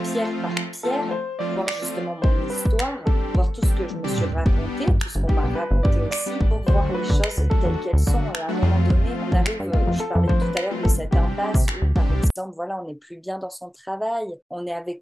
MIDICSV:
0, 0, Header, 1, 5, 480
1, 0, Start_track
1, 0, Tempo, 555556
1, 12, Time_signature, 4, 2, 24, 8
1, 10631, End_track
2, 0, Start_track
2, 0, Title_t, "Grand piano"
2, 0, Program_c, 0, 0
2, 720, Note_on_c, 0, 69, 87
2, 959, Note_on_c, 0, 72, 98
2, 973, Note_off_c, 0, 69, 0
2, 1199, Note_on_c, 0, 74, 96
2, 1213, Note_off_c, 0, 72, 0
2, 1427, Note_off_c, 0, 74, 0
2, 1440, Note_on_c, 0, 74, 99
2, 1918, Note_on_c, 0, 72, 97
2, 1940, Note_off_c, 0, 74, 0
2, 2148, Note_off_c, 0, 72, 0
2, 2159, Note_on_c, 0, 71, 87
2, 2639, Note_on_c, 0, 69, 79
2, 2660, Note_off_c, 0, 71, 0
2, 3571, Note_off_c, 0, 69, 0
2, 4559, Note_on_c, 0, 67, 83
2, 4798, Note_on_c, 0, 71, 97
2, 4813, Note_off_c, 0, 67, 0
2, 5039, Note_on_c, 0, 74, 97
2, 5052, Note_off_c, 0, 71, 0
2, 5266, Note_off_c, 0, 74, 0
2, 5279, Note_on_c, 0, 74, 101
2, 5731, Note_off_c, 0, 74, 0
2, 5759, Note_on_c, 0, 72, 96
2, 5999, Note_on_c, 0, 71, 107
2, 6013, Note_off_c, 0, 72, 0
2, 6451, Note_off_c, 0, 71, 0
2, 6479, Note_on_c, 0, 69, 97
2, 7411, Note_off_c, 0, 69, 0
2, 8399, Note_on_c, 0, 65, 88
2, 8639, Note_on_c, 0, 69, 100
2, 8653, Note_off_c, 0, 65, 0
2, 8878, Note_on_c, 0, 72, 100
2, 8893, Note_off_c, 0, 69, 0
2, 8999, Note_on_c, 0, 71, 98
2, 9009, Note_off_c, 0, 72, 0
2, 9340, Note_off_c, 0, 71, 0
2, 9358, Note_on_c, 0, 69, 92
2, 9413, Note_off_c, 0, 69, 0
2, 9599, Note_on_c, 0, 67, 88
2, 10631, Note_off_c, 0, 67, 0
2, 10631, End_track
3, 0, Start_track
3, 0, Title_t, "Analog polysynth"
3, 0, Program_c, 1, 90
3, 0, Note_on_c, 1, 53, 94
3, 0, Note_on_c, 1, 57, 86
3, 0, Note_on_c, 1, 60, 83
3, 0, Note_on_c, 1, 65, 102
3, 539, Note_off_c, 1, 53, 0
3, 539, Note_off_c, 1, 57, 0
3, 540, Note_off_c, 1, 60, 0
3, 541, Note_off_c, 1, 65, 0
3, 729, Note_on_c, 1, 53, 76
3, 731, Note_on_c, 1, 57, 69
3, 732, Note_on_c, 1, 60, 66
3, 734, Note_on_c, 1, 65, 82
3, 972, Note_off_c, 1, 53, 0
3, 973, Note_off_c, 1, 57, 0
3, 974, Note_off_c, 1, 60, 0
3, 975, Note_off_c, 1, 65, 0
3, 1209, Note_on_c, 1, 53, 74
3, 1211, Note_on_c, 1, 57, 68
3, 1213, Note_on_c, 1, 60, 67
3, 1214, Note_on_c, 1, 65, 79
3, 1392, Note_off_c, 1, 53, 0
3, 1393, Note_off_c, 1, 57, 0
3, 1394, Note_off_c, 1, 60, 0
3, 1394, Note_off_c, 1, 65, 0
3, 1570, Note_on_c, 1, 53, 74
3, 1571, Note_on_c, 1, 57, 67
3, 1573, Note_on_c, 1, 60, 66
3, 1574, Note_on_c, 1, 65, 82
3, 1752, Note_off_c, 1, 53, 0
3, 1753, Note_off_c, 1, 57, 0
3, 1754, Note_off_c, 1, 60, 0
3, 1754, Note_off_c, 1, 65, 0
3, 1930, Note_on_c, 1, 55, 73
3, 1931, Note_on_c, 1, 60, 69
3, 1932, Note_on_c, 1, 62, 68
3, 1934, Note_on_c, 1, 67, 83
3, 2294, Note_off_c, 1, 55, 0
3, 2294, Note_off_c, 1, 60, 0
3, 2295, Note_off_c, 1, 62, 0
3, 2296, Note_off_c, 1, 67, 0
3, 2650, Note_on_c, 1, 55, 77
3, 2651, Note_on_c, 1, 60, 67
3, 2653, Note_on_c, 1, 62, 67
3, 2654, Note_on_c, 1, 67, 83
3, 2893, Note_off_c, 1, 55, 0
3, 2894, Note_off_c, 1, 60, 0
3, 2894, Note_off_c, 1, 62, 0
3, 2895, Note_off_c, 1, 67, 0
3, 3130, Note_on_c, 1, 55, 71
3, 3131, Note_on_c, 1, 60, 65
3, 3133, Note_on_c, 1, 62, 66
3, 3134, Note_on_c, 1, 67, 81
3, 3312, Note_off_c, 1, 55, 0
3, 3313, Note_off_c, 1, 60, 0
3, 3314, Note_off_c, 1, 62, 0
3, 3314, Note_off_c, 1, 67, 0
3, 3490, Note_on_c, 1, 55, 85
3, 3491, Note_on_c, 1, 60, 80
3, 3493, Note_on_c, 1, 62, 77
3, 3494, Note_on_c, 1, 67, 100
3, 3672, Note_off_c, 1, 55, 0
3, 3673, Note_off_c, 1, 60, 0
3, 3674, Note_off_c, 1, 62, 0
3, 3675, Note_off_c, 1, 67, 0
3, 3850, Note_on_c, 1, 55, 88
3, 3851, Note_on_c, 1, 59, 83
3, 3853, Note_on_c, 1, 62, 81
3, 3854, Note_on_c, 1, 67, 95
3, 4214, Note_off_c, 1, 55, 0
3, 4215, Note_off_c, 1, 59, 0
3, 4215, Note_off_c, 1, 62, 0
3, 4216, Note_off_c, 1, 67, 0
3, 4570, Note_on_c, 1, 55, 75
3, 4571, Note_on_c, 1, 59, 68
3, 4572, Note_on_c, 1, 62, 67
3, 4574, Note_on_c, 1, 67, 82
3, 4813, Note_off_c, 1, 55, 0
3, 4813, Note_off_c, 1, 59, 0
3, 4814, Note_off_c, 1, 62, 0
3, 4815, Note_off_c, 1, 67, 0
3, 5049, Note_on_c, 1, 55, 74
3, 5051, Note_on_c, 1, 59, 67
3, 5052, Note_on_c, 1, 62, 65
3, 5054, Note_on_c, 1, 67, 77
3, 5232, Note_off_c, 1, 55, 0
3, 5233, Note_off_c, 1, 59, 0
3, 5234, Note_off_c, 1, 62, 0
3, 5234, Note_off_c, 1, 67, 0
3, 5409, Note_on_c, 1, 55, 71
3, 5411, Note_on_c, 1, 59, 67
3, 5412, Note_on_c, 1, 62, 67
3, 5414, Note_on_c, 1, 67, 80
3, 5592, Note_off_c, 1, 55, 0
3, 5593, Note_off_c, 1, 59, 0
3, 5594, Note_off_c, 1, 62, 0
3, 5594, Note_off_c, 1, 67, 0
3, 5769, Note_on_c, 1, 54, 79
3, 5771, Note_on_c, 1, 57, 69
3, 5772, Note_on_c, 1, 62, 70
3, 5774, Note_on_c, 1, 66, 81
3, 6134, Note_off_c, 1, 54, 0
3, 6134, Note_off_c, 1, 57, 0
3, 6135, Note_off_c, 1, 62, 0
3, 6136, Note_off_c, 1, 66, 0
3, 6489, Note_on_c, 1, 54, 75
3, 6491, Note_on_c, 1, 57, 65
3, 6492, Note_on_c, 1, 62, 69
3, 6493, Note_on_c, 1, 66, 83
3, 6732, Note_off_c, 1, 54, 0
3, 6733, Note_off_c, 1, 57, 0
3, 6734, Note_off_c, 1, 62, 0
3, 6735, Note_off_c, 1, 66, 0
3, 6969, Note_on_c, 1, 54, 72
3, 6970, Note_on_c, 1, 57, 64
3, 6972, Note_on_c, 1, 62, 66
3, 6974, Note_on_c, 1, 66, 83
3, 7152, Note_off_c, 1, 54, 0
3, 7153, Note_off_c, 1, 57, 0
3, 7153, Note_off_c, 1, 62, 0
3, 7154, Note_off_c, 1, 66, 0
3, 7329, Note_on_c, 1, 54, 88
3, 7331, Note_on_c, 1, 57, 79
3, 7332, Note_on_c, 1, 62, 81
3, 7334, Note_on_c, 1, 66, 96
3, 7440, Note_off_c, 1, 57, 0
3, 7449, Note_on_c, 1, 53, 90
3, 7450, Note_off_c, 1, 54, 0
3, 7450, Note_on_c, 1, 57, 82
3, 7451, Note_on_c, 1, 60, 86
3, 7452, Note_off_c, 1, 62, 0
3, 7453, Note_off_c, 1, 66, 0
3, 7453, Note_on_c, 1, 65, 105
3, 8218, Note_off_c, 1, 53, 0
3, 8219, Note_off_c, 1, 57, 0
3, 8220, Note_off_c, 1, 60, 0
3, 8220, Note_off_c, 1, 65, 0
3, 8409, Note_on_c, 1, 53, 76
3, 8410, Note_on_c, 1, 57, 68
3, 8411, Note_on_c, 1, 60, 69
3, 8413, Note_on_c, 1, 65, 81
3, 8652, Note_off_c, 1, 53, 0
3, 8653, Note_off_c, 1, 57, 0
3, 8654, Note_off_c, 1, 60, 0
3, 8654, Note_off_c, 1, 65, 0
3, 8889, Note_on_c, 1, 53, 73
3, 8891, Note_on_c, 1, 57, 66
3, 8892, Note_on_c, 1, 60, 67
3, 8893, Note_on_c, 1, 62, 80
3, 9072, Note_off_c, 1, 53, 0
3, 9073, Note_off_c, 1, 57, 0
3, 9073, Note_off_c, 1, 60, 0
3, 9074, Note_off_c, 1, 62, 0
3, 9249, Note_on_c, 1, 53, 72
3, 9251, Note_on_c, 1, 57, 65
3, 9252, Note_on_c, 1, 60, 66
3, 9254, Note_on_c, 1, 65, 84
3, 9432, Note_off_c, 1, 53, 0
3, 9433, Note_off_c, 1, 57, 0
3, 9433, Note_off_c, 1, 60, 0
3, 9434, Note_off_c, 1, 65, 0
3, 9609, Note_on_c, 1, 55, 77
3, 9610, Note_on_c, 1, 60, 71
3, 9612, Note_on_c, 1, 62, 68
3, 9613, Note_on_c, 1, 67, 79
3, 9974, Note_off_c, 1, 55, 0
3, 9974, Note_off_c, 1, 60, 0
3, 9975, Note_off_c, 1, 62, 0
3, 9976, Note_off_c, 1, 67, 0
3, 10329, Note_on_c, 1, 55, 91
3, 10331, Note_on_c, 1, 60, 81
3, 10332, Note_on_c, 1, 62, 81
3, 10333, Note_on_c, 1, 67, 98
3, 10573, Note_off_c, 1, 55, 0
3, 10573, Note_off_c, 1, 60, 0
3, 10574, Note_off_c, 1, 62, 0
3, 10574, Note_off_c, 1, 67, 0
3, 10631, End_track
4, 0, Start_track
4, 0, Title_t, "Analog synth bass"
4, 0, Program_c, 2, 38
4, 3852, Note_on_c, 2, 31, 108
4, 4037, Note_off_c, 2, 31, 0
4, 4213, Note_on_c, 2, 43, 93
4, 4305, Note_off_c, 2, 43, 0
4, 4452, Note_on_c, 2, 31, 87
4, 4544, Note_off_c, 2, 31, 0
4, 4692, Note_on_c, 2, 35, 84
4, 4784, Note_off_c, 2, 35, 0
4, 4932, Note_on_c, 2, 31, 93
4, 5024, Note_off_c, 2, 31, 0
4, 5053, Note_on_c, 2, 43, 99
4, 5238, Note_off_c, 2, 43, 0
4, 5534, Note_on_c, 2, 33, 87
4, 5718, Note_off_c, 2, 33, 0
4, 5772, Note_on_c, 2, 38, 99
4, 5957, Note_off_c, 2, 38, 0
4, 6133, Note_on_c, 2, 50, 98
4, 6225, Note_off_c, 2, 50, 0
4, 6372, Note_on_c, 2, 38, 90
4, 6464, Note_off_c, 2, 38, 0
4, 6612, Note_on_c, 2, 40, 91
4, 6704, Note_off_c, 2, 40, 0
4, 6852, Note_on_c, 2, 38, 91
4, 6944, Note_off_c, 2, 38, 0
4, 6973, Note_on_c, 2, 50, 89
4, 7158, Note_off_c, 2, 50, 0
4, 7452, Note_on_c, 2, 41, 95
4, 7822, Note_off_c, 2, 41, 0
4, 8053, Note_on_c, 2, 53, 90
4, 8145, Note_off_c, 2, 53, 0
4, 8292, Note_on_c, 2, 43, 82
4, 8384, Note_off_c, 2, 43, 0
4, 8531, Note_on_c, 2, 41, 86
4, 8624, Note_off_c, 2, 41, 0
4, 8772, Note_on_c, 2, 41, 91
4, 8864, Note_off_c, 2, 41, 0
4, 8893, Note_on_c, 2, 53, 99
4, 9078, Note_off_c, 2, 53, 0
4, 9374, Note_on_c, 2, 31, 94
4, 9558, Note_off_c, 2, 31, 0
4, 9612, Note_on_c, 2, 36, 106
4, 9797, Note_off_c, 2, 36, 0
4, 9973, Note_on_c, 2, 48, 100
4, 10065, Note_off_c, 2, 48, 0
4, 10212, Note_on_c, 2, 38, 82
4, 10304, Note_off_c, 2, 38, 0
4, 10451, Note_on_c, 2, 36, 91
4, 10544, Note_off_c, 2, 36, 0
4, 10631, End_track
5, 0, Start_track
5, 0, Title_t, "Drums"
5, 492, Note_on_c, 9, 26, 104
5, 578, Note_off_c, 9, 26, 0
5, 1452, Note_on_c, 9, 26, 107
5, 1539, Note_off_c, 9, 26, 0
5, 1932, Note_on_c, 9, 36, 113
5, 2019, Note_off_c, 9, 36, 0
5, 2293, Note_on_c, 9, 36, 90
5, 2380, Note_off_c, 9, 36, 0
5, 2412, Note_on_c, 9, 26, 109
5, 2498, Note_off_c, 9, 26, 0
5, 2651, Note_on_c, 9, 36, 84
5, 2737, Note_off_c, 9, 36, 0
5, 2891, Note_on_c, 9, 36, 94
5, 2977, Note_off_c, 9, 36, 0
5, 3134, Note_on_c, 9, 36, 90
5, 3220, Note_off_c, 9, 36, 0
5, 3372, Note_on_c, 9, 48, 53
5, 3459, Note_off_c, 9, 48, 0
5, 3492, Note_on_c, 9, 47, 57
5, 3579, Note_off_c, 9, 47, 0
5, 3612, Note_on_c, 9, 45, 84
5, 3699, Note_off_c, 9, 45, 0
5, 3732, Note_on_c, 9, 43, 82
5, 3818, Note_off_c, 9, 43, 0
5, 3852, Note_on_c, 9, 36, 110
5, 3938, Note_off_c, 9, 36, 0
5, 4213, Note_on_c, 9, 36, 91
5, 4299, Note_off_c, 9, 36, 0
5, 4331, Note_on_c, 9, 26, 110
5, 4418, Note_off_c, 9, 26, 0
5, 4570, Note_on_c, 9, 36, 89
5, 4657, Note_off_c, 9, 36, 0
5, 5053, Note_on_c, 9, 36, 94
5, 5140, Note_off_c, 9, 36, 0
5, 5291, Note_on_c, 9, 26, 108
5, 5377, Note_off_c, 9, 26, 0
5, 5534, Note_on_c, 9, 36, 90
5, 5620, Note_off_c, 9, 36, 0
5, 5772, Note_on_c, 9, 36, 110
5, 5858, Note_off_c, 9, 36, 0
5, 6133, Note_on_c, 9, 36, 93
5, 6219, Note_off_c, 9, 36, 0
5, 6252, Note_on_c, 9, 26, 110
5, 6338, Note_off_c, 9, 26, 0
5, 6491, Note_on_c, 9, 36, 85
5, 6577, Note_off_c, 9, 36, 0
5, 6973, Note_on_c, 9, 36, 91
5, 7060, Note_off_c, 9, 36, 0
5, 7212, Note_on_c, 9, 26, 104
5, 7298, Note_off_c, 9, 26, 0
5, 7692, Note_on_c, 9, 36, 113
5, 7778, Note_off_c, 9, 36, 0
5, 8053, Note_on_c, 9, 36, 96
5, 8139, Note_off_c, 9, 36, 0
5, 8172, Note_on_c, 9, 26, 109
5, 8258, Note_off_c, 9, 26, 0
5, 8410, Note_on_c, 9, 36, 89
5, 8497, Note_off_c, 9, 36, 0
5, 8893, Note_on_c, 9, 36, 92
5, 8980, Note_off_c, 9, 36, 0
5, 9131, Note_on_c, 9, 26, 107
5, 9218, Note_off_c, 9, 26, 0
5, 9374, Note_on_c, 9, 36, 91
5, 9460, Note_off_c, 9, 36, 0
5, 9612, Note_on_c, 9, 36, 114
5, 9698, Note_off_c, 9, 36, 0
5, 9973, Note_on_c, 9, 36, 95
5, 10059, Note_off_c, 9, 36, 0
5, 10092, Note_on_c, 9, 26, 108
5, 10178, Note_off_c, 9, 26, 0
5, 10330, Note_on_c, 9, 36, 90
5, 10417, Note_off_c, 9, 36, 0
5, 10571, Note_on_c, 9, 36, 90
5, 10631, Note_off_c, 9, 36, 0
5, 10631, End_track
0, 0, End_of_file